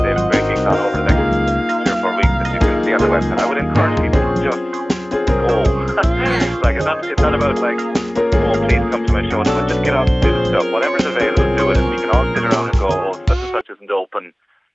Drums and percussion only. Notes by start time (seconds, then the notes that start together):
0.17 closed hi-hat, high conga
0.32 snare, closed hi-hat, muted conga
0.55 snare, closed hi-hat, muted conga
0.70 open hi-hat, low conga
0.95 closed hi-hat
1.09 kick, closed hi-hat, muted conga, low conga
1.32 closed hi-hat, high conga
1.48 closed hi-hat
1.69 closed hi-hat
1.86 snare, closed hi-hat, muted conga, high conga
2.23 kick, closed hi-hat, high conga, low conga
2.45 closed hi-hat
2.60 kick, closed hi-hat, high conga
2.83 closed hi-hat, muted conga
2.99 closed hi-hat
3.21 closed hi-hat, high conga
3.38 snare
3.59 muted conga, high conga
3.75 mid tom, low conga
3.97 floor tom
4.13 kick, closed hi-hat, muted conga, low conga
4.36 closed hi-hat, high conga
4.52 closed hi-hat
4.74 closed hi-hat
4.89 snare, closed hi-hat, muted conga, high conga
5.11 closed hi-hat
5.27 kick, closed hi-hat, high conga, low conga
5.49 closed hi-hat
5.65 kick, closed hi-hat, high conga
5.88 closed hi-hat, muted conga
6.03 kick, closed hi-hat
6.26 closed hi-hat, high conga
6.40 snare, closed hi-hat, muted conga
6.64 kick, closed hi-hat, muted conga, high conga
6.80 closed hi-hat, low conga
7.03 closed hi-hat
7.18 kick, closed hi-hat, muted conga, low conga
7.40 closed hi-hat, muted conga, high conga
7.56 closed hi-hat
7.79 closed hi-hat
7.95 snare, closed hi-hat, high conga
8.15 closed hi-hat, muted conga
8.32 kick, closed hi-hat, high conga, low conga
8.54 closed hi-hat
8.69 kick, closed hi-hat, high conga
8.92 closed hi-hat, muted conga
9.08 kick, closed hi-hat
9.31 closed hi-hat, high conga
9.45 snare, closed hi-hat
9.68 snare, closed hi-hat, high conga
9.85 closed hi-hat, low conga
10.07 kick, closed hi-hat
10.22 kick, closed hi-hat, low conga
10.45 closed hi-hat, high conga
10.60 closed hi-hat
10.83 closed hi-hat
10.99 snare, closed hi-hat, muted conga, high conga
11.20 closed hi-hat, muted conga
11.37 kick, closed hi-hat, high conga, low conga
11.58 closed hi-hat
11.75 kick, closed hi-hat, high conga
11.98 closed hi-hat, muted conga
12.13 kick, closed hi-hat
12.36 closed hi-hat, high conga
12.51 snare, closed hi-hat, muted conga
12.73 kick, snare, closed hi-hat, high conga
12.89 closed hi-hat, low conga
13.13 closed hi-hat
13.28 kick, crash